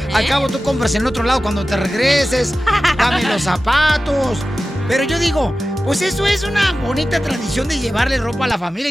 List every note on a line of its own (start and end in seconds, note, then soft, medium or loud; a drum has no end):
0.00 0.13 D2 medium
0.00 3.86 C3 medium
0.00 1.13 D3 medium
0.00 8.52 F3 medium
0.00 1.13 C4 medium
0.00 1.13 D4 medium
0.00 1.14 D4 medium
0.00 1.13 F4 medium
0.00 3.86 F4 loud
0.00 1.13 A4 medium
0.00 0.50 C5 loud
0.15 0.30 D1 medium
0.15 closed hi-hat medium
0.32 0.47 D2 medium
0.32 closed hi-hat medium
0.48 1.18 A4 loud
0.48 snare loud
0.48 closed hi-hat medium
0.66 0.81 D2 medium
0.66 snare soft
0.83 kick loud
0.83 closed hi-hat medium
1.00 1.16 D1 medium
1.00 closed hi-hat medium
1.17 1.64 D3 medium
1.17 1.64 C4 medium
1.17 3.87 C4 medium
1.17 1.64 D4 medium
1.17 1.64 F4 medium
1.17 1.86 G4 loud
1.17 1.64 A4 loud
1.17 kick loud
1.17 closed hi-hat loud
1.34 1.50 D2 medium
1.51 1.67 D2 medium
1.51 closed hi-hat medium
1.68 1.84 D2 medium
1.68 3.85 D3 medium
1.68 3.85 C4 medium
1.68 3.85 D4 medium
1.68 3.85 F4 medium
1.68 3.85 A4 medium
1.68 closed hi-hat medium
1.85 3.55 F4 loud
1.85 snare loud
1.85 closed hi-hat loud
2.02 2.18 D2 medium
2.19 kick medium
2.19 closed hi-hat medium
2.36 2.52 D2 medium
2.36 closed hi-hat medium
2.53 kick loud
2.53 closed hi-hat medium
2.70 2.86 D2 medium
2.87 3.03 D1 medium
2.87 closed hi-hat medium
3.04 3.20 D2 medium
3.04 closed hi-hat medium
3.21 snare loud
3.21 closed hi-hat medium
3.38 3.54 D2 medium
3.55 kick loud
3.55 closed hi-hat medium
3.72 3.88 D1 medium
3.72 closed hi-hat medium
3.90 4.37 G2 medium
3.90 8.52 D3 medium
3.90 8.52 G3 medium
3.90 4.37 A#3 medium
3.90 8.52 A#3 medium
3.90 4.37 D4 medium
3.90 4.37 F4 medium
3.90 4.37 G4 medium
3.90 8.52 G4 loud
3.90 kick loud
3.90 closed hi-hat loud
4.06 4.22 G1 medium
4.24 4.39 G1 medium
4.24 closed hi-hat medium
4.41 4.56 G1 medium
4.41 6.58 G2 medium
4.41 6.58 A#3 medium
4.41 6.58 D4 medium
4.41 6.58 F4 medium
4.41 6.58 G4 medium
4.41 closed hi-hat medium
4.58 snare loud
4.58 closed hi-hat medium
4.75 4.90 G1 medium
4.92 5.95 G4 loud
4.92 closed hi-hat medium
5.09 5.25 G1 medium
5.09 closed hi-hat medium
5.26 kick loud
5.26 closed hi-hat medium
5.43 5.59 G1 medium
5.60 5.76 G2 loud
5.60 closed hi-hat medium
5.77 5.93 G1 medium
5.77 closed hi-hat medium
5.94 6.64 A#4 loud
5.94 snare loud
5.94 closed hi-hat medium
6.11 6.27 G1 medium
6.11 snare soft
6.28 kick loud
6.28 closed hi-hat medium
6.45 6.61 G2 medium
6.45 closed hi-hat medium
6.62 7.09 G2 medium
6.62 7.09 A#3 medium
6.62 7.09 D4 medium
6.62 7.09 F4 medium
6.62 7.09 G4 loud
6.62 6.98 C5 loud
6.62 kick loud
6.62 closed hi-hat medium
6.79 6.95 G1 medium
6.96 7.12 G1 loud
6.96 7.65 A#4 loud
6.96 closed hi-hat medium
7.13 7.29 G1 medium
7.13 8.52 G2 medium
7.13 8.52 A#3 medium
7.13 8.52 D4 medium
7.13 8.52 F4 medium
7.13 8.52 G4 medium
7.13 closed hi-hat medium
7.30 snare loud
7.30 closed hi-hat medium
7.48 7.63 G1 medium
7.65 kick medium
7.65 closed hi-hat medium
7.82 7.97 G1 medium
7.82 closed hi-hat medium
7.99 kick loud
7.99 closed hi-hat medium
8.16 8.31 G1 medium
8.33 8.48 G2 medium
8.33 closed hi-hat medium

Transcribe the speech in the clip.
Al ¿Eh? cabo tú compras en otro lado cuando te regreses, dame los zapatos. Pero yo digo, pues eso es una bonita tradición de llevarle ropa a la familia.